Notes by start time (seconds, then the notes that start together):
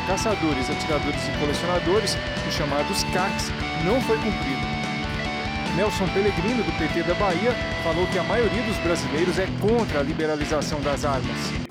Already playing: E2 A5
0.10 E1 E2 B2 E3, kick
0.21 kick
0.31 E1 E2 B2 E3 G5, kick, crash
0.51 E1 E2 B2 E3 F#5, kick
0.62 kick
0.72 E1 E2 B2 E3, snare, crash
0.93 E1 E2 B2 E3, kick
1.03 kick
1.13 E1 E2 B2 E3 E5, kick, crash
1.33 E1 E2 B2 E3 D5, kick
1.45 kick
1.54 E1 E2 B2 E3, snare, crash
1.75 E1 E2 B2 E3, kick
1.86 kick
1.95 E1 E2 B2 E3, kick, crash
2.16 E1 E2 B2 E3, kick
2.27 kick
2.37 C2 E2 B2 E3, snare, crash
2.57 D2 D3 A3 D4, kick
2.78 D2 D3 A3 D4 A5, crash
2.98 D2 D3 A3 D4, kick
3.09 kick
3.18 D2 D3 A3 D4, snare, crash
3.39 D2 D3 A3 D4, kick
3.50 kick
3.60 D2 D3 A3 D4 F#5, kick, crash
3.81 D2 D3 A3 D4, kick
3.91 kick
4.01 D2 D3 A3 D4 A5, snare, crash
4.22 D2 D3 A3 D4 F#5, kick
4.32 kick
4.42 D2 D3 A3 D4, kick, crash
4.63 D2 D3 A3 D4, kick
4.73 kick
4.83 D2 D3 A3 D4, snare, crash
5.04 D2 D3 A3 D4, kick
5.14 kick
5.20 E5
5.25 D2 D3 A3 D4 F#5, kick, crash
5.45 D2 D3 A3 D4 G5, kick
5.56 kick
5.66 D2 D3 A3 D4 A5, snare, crash
5.86 B1 D3 A3 D4, kick
5.97 kick
6.07 A1 A2 E3 A3 G5, kick, crash
6.27 A1 A2 E3 A3, kick
6.38 A5, kick
6.48 A1 A2 E3 A3 G5, snare, crash
6.69 A1 A2 E3 A3, kick
6.79 F#5, kick
6.89 A1 A2 E3 A3 E5, kick, crash
7.10 A1 A2 E3 A3, kick
7.20 kick
7.30 A1 A2 E3 A3 F#5, snare, crash
7.51 D2 A2 E3 A3 E5, kick
7.61 kick
7.71 E1 E2 B2 E3, kick, crash
7.92 E1 E2 B2 E3, kick
8.03 kick
8.12 E1 E2 B2 E3, snare, crash
8.33 E1 E2 B2 E3, kick
8.44 kick
8.54 E1 E2 B2 E3, kick, crash
8.75 E1 E2 B2 E3, kick
8.85 kick
8.96 E1 E2 B2 E3, snare
9.16 D2 E2 B2 E3, snare
9.27 snare
9.37 E1 E2 B2, kick, crash
9.48 E1 E2 B2, kick
9.58 crash
9.68 E1 E2 B2, kick
9.78 E1 E2 B2, snare, crash
9.89 F1 F2 C3, kick
10.00 E1 E2 B2, kick, crash
10.10 E1 E2 B2, kick
10.20 muted distorted electric guitar stroke, muted picked electric bass stroke, crash
10.41 A#1 A#2 F3, kick, crash
10.51 E1 E2 B2, kick
10.61 E1 E2 B2, snare, crash
10.72 E1 E2 B2, kick
10.83 A1 A2 E3, kick, crash
10.93 E1 E2 B2, kick
11.03 E1 E2 B2, kick, crash
11.14 E1 E2 B2, kick
11.24 D2 D3 A3 D4, kick, crash
11.45 snare, crash
11.55 E1 E2 B2, kick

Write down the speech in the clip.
caçadores, atiradores e colecionadores, os chamados CACs, não foi cumprido. Nelson Pellegrino, do PT da Bahia, falou que a maioria dos brasileiros é contra a liberalização das armas.